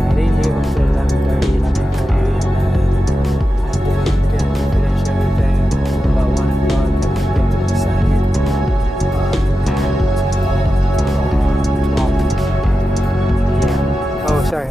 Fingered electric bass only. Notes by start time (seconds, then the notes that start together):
Already playing: F#1
0.44 C#2
0.77 C#2
1.76 F#1
2.09 F#1
3.08 C#2
3.74 F#1
4.40 C#2
4.73 F#1
5.72 C#2
6.04 C#2
7.03 F#1
7.36 F#1
8.35 C#2
9.01 F#1
9.66 C#2
10.00 F#1
10.98 C#2
11.31 C#2
12.31 F#1
12.63 F#1
13.62 C#2
14.29 F#1